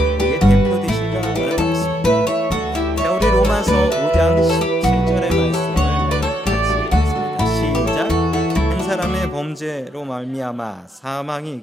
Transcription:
Already playing: upright bass D2, steel-string acoustic guitar D3, bouzouki G4, violin B4
0.19 steel-string acoustic guitar D4 G4 B4, bouzouki G4, violin B4
0.41 upright bass G1, steel-string acoustic guitar G3, bouzouki F#4, violin B4
0.65 steel-string acoustic guitar D4 G4 B4
0.88 upright bass A1, steel-string acoustic guitar A3, bouzouki E4, violin A4
1.12 steel-string acoustic guitar E4 A4 C#5
1.23 bouzouki F#4, violin A4
1.35 steel-string acoustic guitar E4 A4 C#5, bouzouki G4, violin B4
1.51 bouzouki B4, violin D5
1.57 upright bass E2, steel-string acoustic guitar E3, bouzouki A4, violin C#5
1.80 steel-string acoustic guitar E4 A4 C#5
2.04 upright bass A1, steel-string acoustic guitar A3, bouzouki B4, violin E5
2.27 steel-string acoustic guitar E4 A4 C#5, bouzouki C#5, violin E5
2.50 upright bass D2, steel-string acoustic guitar D3, bouzouki F#4, violin A4
2.73 steel-string acoustic guitar D4 F#4 A4, bouzouki E4, violin G4
2.97 steel-string acoustic guitar D4 F#4 A4, bouzouki C#5, violin E5
3.20 upright bass A1, steel-string acoustic guitar A3, bouzouki B4, violin D5
3.43 steel-string acoustic guitar D4 F#4 A4, bouzouki A4, violin C#5
3.66 upright bass D2, steel-string acoustic guitar D3, bouzouki B4, violin D5
3.90 steel-string acoustic guitar D4 F#4 A4, bouzouki B4, violin E5
4.13 upright bass E2, steel-string acoustic guitar E3
4.37 steel-string acoustic guitar E4 G4 B4
4.49 bouzouki A4, violin C#5
4.60 steel-string acoustic guitar E4 G4 B4, bouzouki G4, violin B4
4.83 upright bass B1, steel-string acoustic guitar B2, bouzouki F#4, violin B4
5.07 steel-string acoustic guitar E4 G4 B4
5.30 upright bass E2, steel-string acoustic guitar E3, bouzouki G4, violin B4
5.52 steel-string acoustic guitar E4 G4 B4, bouzouki A4, violin C#5
5.75 upright bass D2, steel-string acoustic guitar D3, bouzouki C#5, violin F#5
5.99 steel-string acoustic guitar D4 F#4 A4
6.10 bouzouki B4, violin D5
6.22 steel-string acoustic guitar D4 F#4 A4, bouzouki A4, violin C#5
6.45 upright bass A1, steel-string acoustic guitar A3, bouzouki G4, violin D5
6.69 steel-string acoustic guitar D4 F#4 A4
6.91 upright bass D2, steel-string acoustic guitar D3, bouzouki F#4, violin A4
7.15 steel-string acoustic guitar D4 F#4 A4
7.39 upright bass A1, steel-string acoustic guitar A3, bouzouki E4, violin A4
7.62 steel-string acoustic guitar E4 A4 C#5
7.74 bouzouki G4, violin B4
7.86 steel-string acoustic guitar E4 A4 C#5, bouzouki A4, violin C#5
8.09 upright bass E2, steel-string acoustic guitar E3, bouzouki F#4, violin A4
8.32 steel-string acoustic guitar E4 A4 C#5, bouzouki F#4, violin A4
8.50 bouzouki F#4, violin A4
8.55 upright bass C#2, steel-string acoustic guitar A3, bouzouki E4, violin A4
8.79 bouzouki D4, steel-string acoustic guitar E4 A4 C#5, violin F#4
9.02 upright bass D2, steel-string acoustic guitar D3 A3, bouzouki D4, violin F#4

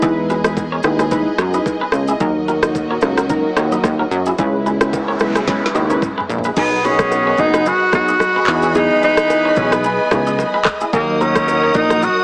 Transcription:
Already playing: string section B2 G#3 G#4 D#5
0.02 analog synth bass E2, synth keys G#3 D#4 E4 B4, clean electric guitar E4 G#4, kick, low conga, shaker
0.30 clean electric guitar G#4 B4, low bongo, shaker
0.44 synth keys G#3 D#4 E4 B4, cross-stick, low bongo, shaker
0.57 kick, high bongo, shaker
0.72 clean electric guitar A#4 C#5
0.83 analog synth bass D#2, synth keys G#3 D#4 E4 B4, cross-stick, high bongo, shaker
0.99 clean electric guitar G#4 B4, cross-stick, low bongo, shaker
1.11 synth keys G#3 D#4 E4 B4, clean electric guitar G#4 B4, kick, low conga, shaker
1.38 analog synth bass F#2, clean electric guitar A#4 C#5, cross-stick, low bongo, shaker
1.54 synth keys G#3 D#4 E4 B4, clean electric guitar B4 D#5, shaker
1.66 kick, high bongo, low conga, shaker
1.81 clean electric guitar G#4 B4
1.92 analog synth bass C#2, cross-stick, shaker
2.08 clean electric guitar E4 G#4, shaker
2.20 analog synth bass D#2, string section A#2 D#3 F#3 F#4, synth keys F#3 A#3 D#4 A#4, clean electric guitar D#4 G#4, kick, low conga, shaker
2.48 clean electric guitar F#4 A#4, low bongo, shaker
2.62 synth keys F#3 A#3 D#4 A#4, cross-stick, low bongo, shaker
2.75 kick, high bongo, shaker
2.91 clean electric guitar A#4 C#5
3.01 analog synth bass C#2, synth keys F#3 A#3 D#4 A#4, cross-stick, high bongo, shaker
3.18 clean electric guitar F#4 A#4, cross-stick, low bongo, shaker
3.29 synth keys F#3 A#3 D#4 A#4, clean electric guitar F#4 A#4, kick, low conga, shaker
3.57 analog synth bass D#2, clean electric guitar A#4 C#5, cross-stick, low bongo, shaker
3.72 synth keys F#3 A#3 D#4 A#4, clean electric guitar B4 D#5, shaker
3.84 analog synth bass D#2, kick, cross-stick, high bongo, low conga, shaker
3.99 clean electric guitar F#4 A#4
4.11 analog synth bass F#2, shaker
4.26 clean electric guitar E4 G#4, shaker
4.38 analog synth bass C#2, string section C#3 E3 G#3 B3 E4, synth keys G#3 C#4 E4 B4, clean electric guitar E4 G#4, kick, noise sweep, low conga, shaker
4.66 clean electric guitar G#4 B4, low bongo, shaker
4.81 synth keys G#3 C#4 E4 B4, cross-stick, low bongo, shaker
4.93 kick, high bongo, shaker
5.08 clean electric guitar A#4 C#5
5.19 analog synth bass B1, synth keys G#3 C#4 E4 B4, cross-stick, high bongo, shaker
5.35 clean electric guitar G#4 B4, cross-stick, low bongo, shaker
5.47 synth keys G#3 C#4 E4 B4, clean electric guitar G#4 B4, kick, snare, low conga, shaker
5.66 snare
5.75 analog synth bass D#2, clean electric guitar B4 D#5, low bongo, shaker
5.90 synth keys G#3 C#4 E4 B4, clean electric guitar A#4 C#5, shaker
6.02 kick, mid tom, high bongo, low conga, shaker
6.18 clean electric guitar G#4 B4, floor tom
6.29 analog synth bass A#1, shaker
6.38 floor tom
6.44 clean electric guitar G#4 B4, shaker
6.57 analog synth bass B1, horn section D#3 B3 G#4, synth keys F#3 B3 D#4 G#4, tenor saxophone B3, clean electric guitar D#4 G#4, string section G#4 D#5 F#5 B5, kick, crash, low conga, shaker
6.84 tenor saxophone C#4, clean electric guitar G#4 B4, low bongo, shaker
6.99 kick, cross-stick, shaker
7.12 high bongo, shaker
7.27 clean electric guitar A#4 C#5
7.38 analog synth bass F#1, synth keys F#3 B3 D#4 G#4, tenor saxophone D#4, kick, high bongo, shaker
7.54 clean electric guitar G#4 B4, cross-stick, low bongo, shaker
7.66 tenor saxophone F#4, clean electric guitar G#4 B4, low conga, shaker
7.93 synth keys F#3 B3 D#4 G#4, tenor saxophone F#4, clean electric guitar A#4 C#5, kick, cross-stick, low bongo, shaker
8.08 clean electric guitar B4 D#5, shaker
8.20 cross-stick, high bongo, low conga, shaker
8.36 clean electric guitar G#4 B4
8.47 analog synth bass E2, synth keys E3 B3 D#4 G#4, horn section E3 G#3 B4, string section G#4 G#5, clap, shaker
8.62 clean electric guitar E4 G#4, shaker
8.75 synth keys E3 B3 D#4 G#4, tenor saxophone D#4, clean electric guitar E4 G#4, low conga, shaker
9.03 tenor saxophone D#4, clean electric guitar G#4 B4, low bongo, shaker
9.17 cross-stick, shaker
9.30 high bongo, shaker
9.45 clean electric guitar A#4 C#5
9.56 analog synth bass B1, synth keys E3 B3 D#4 G#4, tenor saxophone C#4, kick, high bongo, shaker
9.72 tenor saxophone B3, clean electric guitar G#4 B4, cross-stick, low bongo, shaker
9.84 clean electric guitar G#4 B4, low conga, shaker
10.11 analog synth bass C#2, synth keys E3 B3 D#4 G#4, clean electric guitar A#4 C#5, kick, cross-stick, low bongo, shaker
10.27 clean electric guitar B4 D#5, shaker
10.39 high bongo, low conga, shaker
10.54 clean electric guitar G#4 B4
10.65 kick, cross-stick, clap, shaker
10.81 clean electric guitar E4 G#4, shaker
10.93 analog synth bass D#2, synth keys F#3 A#3 D#4 A#4, horn section F#3 D#4 A#4, tenor saxophone A#3, clean electric guitar D#4 G#4, string section A#4 F#5 D#6, kick, low conga, shaker
11.21 tenor saxophone C#4, clean electric guitar F#4 A#4, low bongo, shaker
11.36 kick, cross-stick, shaker
11.48 high bongo, shaker
11.63 clean electric guitar A#4 C#5
11.74 analog synth bass A#1, synth keys F#3 A#3 D#4 A#4, tenor saxophone D#4, kick, high bongo, shaker
11.90 clean electric guitar F#4 A#4, cross-stick, low bongo, shaker
12.02 clean electric guitar F#4 A#4, tenor saxophone F#4, low conga, shaker

